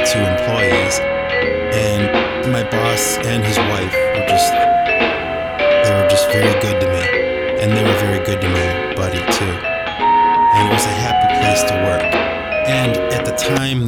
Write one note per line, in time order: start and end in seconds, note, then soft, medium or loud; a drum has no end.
0.00 0.67 B1 medium
0.00 0.96 B3 medium
0.00 0.96 D#4 medium
0.00 0.96 F#4 medium
0.00 0.97 B4 medium
0.00 0.61 D#5 medium
0.58 0.72 B4 medium
0.58 kick medium
0.58 ride medium
0.71 1.38 B1 medium
0.71 1.32 C#5 medium
0.71 snare loud
0.71 hi-hat pedal soft
0.71 ride medium
1.29 1.44 B4 medium
1.29 ride medium
1.42 1.98 C2 loud
1.42 1.85 A#3 medium
1.42 1.85 D#4 medium
1.42 1.85 E4 medium
1.42 1.86 G#4 medium
1.42 3.54 C5 medium
1.42 kick loud
1.42 ride medium
1.77 kick medium
1.99 2.51 A#3 medium
1.99 2.51 D#4 medium
1.99 2.51 E4 medium
1.99 2.51 F#4 medium
1.99 muted fretless electric bass stroke soft
1.99 ride medium
2.14 2.82 G#1 medium
2.14 snare loud
2.14 hi-hat pedal soft
2.14 ride medium
2.72 3.81 A#3 medium
2.72 3.82 D#4 medium
2.72 3.82 E4 medium
2.72 3.82 G#4 medium
2.72 ride medium
2.85 3.53 D#2 medium
2.85 ride medium
3.21 kick medium
3.44 ride medium
3.56 4.24 E2 medium
3.56 snare loud
3.56 hi-hat pedal soft
3.56 ride medium
3.93 4.16 C5 medium
4.15 4.29 E5 medium
4.15 kick medium
4.15 ride medium
4.27 4.84 F1 loud
4.27 4.70 C4 medium
4.27 4.71 D4 medium
4.27 4.71 G4 medium
4.27 4.71 A4 medium
4.27 4.83 F5 loud
4.27 kick loud
4.27 ride medium
4.52 snare soft
4.63 kick medium
4.86 5.37 C4 medium
4.86 5.37 D4 medium
4.86 5.38 G4 medium
4.86 5.38 A4 medium
4.86 5.55 E5 loud
4.86 muted fretless electric bass stroke soft
4.86 ride medium
4.99 5.67 C2 medium
4.99 snare loud
4.99 hi-hat pedal soft
4.99 ride medium
5.58 6.68 C4 medium
5.58 6.68 D4 medium
5.58 6.68 G4 medium
5.58 6.68 B4 medium
5.58 6.32 D5 medium
5.58 snare soft
5.58 ride medium
5.70 6.38 D2 medium
5.70 ride medium
6.29 6.42 B4 medium
6.29 kick medium
6.29 ride medium
6.42 7.10 G1 medium
6.42 6.98 C5 medium
6.42 snare loud
6.42 hi-hat pedal soft
6.42 ride medium
7.00 7.14 B4 medium
7.00 ride medium
7.12 7.69 G#1 loud
7.12 7.56 C4 medium
7.12 7.56 D#4 medium
7.12 7.57 F#4 medium
7.12 7.57 A4 medium
7.12 9.25 C5 medium
7.12 kick loud
7.12 ride medium
7.49 kick medium
7.71 8.22 C4 medium
7.71 8.22 D#4 medium
7.71 8.22 F#4 medium
7.71 8.23 G#4 medium
7.71 muted fretless electric bass stroke soft
7.71 ride medium
7.85 8.19 C2 medium
7.85 snare loud
7.85 hi-hat pedal soft
7.85 ride medium
8.20 8.54 C#2 medium
8.42 9.53 C4 medium
8.42 9.53 D#4 medium
8.42 9.53 F#4 medium
8.42 9.53 A4 medium
8.42 snare soft
8.42 ride medium
8.56 9.24 D#2 medium
8.56 ride medium
8.92 kick medium
9.15 ride medium
9.27 9.96 C2 medium
9.27 snare loud
9.27 hi-hat pedal soft
9.27 ride medium
9.64 9.88 E5 medium
9.87 9.99 G#5 medium
9.87 kick medium
9.87 ride medium
9.99 10.55 C#2 loud
9.99 10.42 B3 medium
9.99 10.42 D#4 medium
9.99 10.42 E4 medium
9.99 10.43 G#4 medium
9.99 10.61 A#5 loud
9.99 kick loud
9.99 ride medium
10.34 kick medium
10.57 11.08 B3 medium
10.57 11.08 D#4 medium
10.57 11.09 E4 medium
10.57 11.09 G#4 medium
10.57 11.09 G#5 loud
10.57 muted fretless electric bass stroke soft
10.57 ride medium
10.70 11.38 D#2 medium
10.70 snare loud
10.70 hi-hat pedal soft
10.70 ride medium
11.09 11.45 F#5 medium
11.29 12.39 B3 medium
11.29 12.39 C#4 medium
11.29 12.39 E4 medium
11.29 12.39 G#4 medium
11.29 ride medium
11.41 12.10 E2 medium
11.41 12.04 D#5 medium
11.41 ride medium
12.00 kick medium
12.00 ride medium
12.04 12.52 E5 medium
12.12 12.81 D2 medium
12.12 snare loud
12.12 hi-hat pedal soft
12.12 ride medium
12.52 13.58 D#5 medium
12.71 ride medium
12.84 13.41 D#2 loud
12.84 13.28 C#4 medium
12.84 13.28 F4 medium
12.84 13.28 F#4 medium
12.84 13.28 A#4 medium
12.84 kick loud
12.84 ride medium
13.20 kick medium
13.42 13.58 C#4 medium
13.42 13.58 F4 medium
13.42 13.58 F#4 medium
13.42 13.58 A#4 medium
13.42 muted fretless electric bass stroke soft
13.42 ride medium